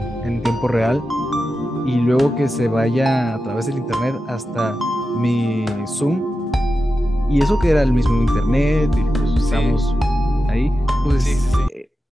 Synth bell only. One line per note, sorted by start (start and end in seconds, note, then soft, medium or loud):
0.00 0.41 G5 loud
0.45 1.06 A#5 medium
1.10 1.31 C6 medium
1.33 2.59 D6 loud
3.06 3.89 G#5 loud
3.92 4.54 C6 medium
4.58 4.79 D6 medium
4.81 6.07 C6 loud
6.54 7.37 G5 loud
7.41 8.02 A#5 medium
8.06 8.26 C6 medium
8.28 9.54 D6 loud
10.01 10.84 G#5 loud
10.88 11.50 C6 loud
11.54 11.68 D6 medium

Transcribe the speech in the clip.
en tiempo real y luego que se vaya a través del internet hasta mi Zoom. Y eso que era el mismo internet y pues estamos ahí, pues eh,